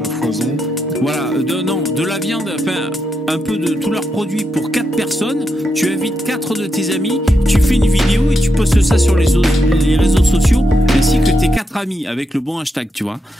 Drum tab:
HH |x-x-x-x-x-x-x---|x-x-x-x-x-x-x---|x-x-x-x-x-x-x---|x-x-x-x-x-x-x---|
TB |----------------|----------------|----------------|----------------|
SD |----------------|----------------|----------------|----------------|
BD |----------------|----------------|----------------|----------------|

HH |x---x--xx-x-x-x-|x-x-x---x---x---|x-x-x---x---x---|x-x-x---x---x---|
TB |----------------|------------x---|------x--x------|-x----------x---|
SD |----------------|--------o-------|-----r--o--r----|--------o-------|
BD |----------------|o--o------------|o---------------|o--o------------|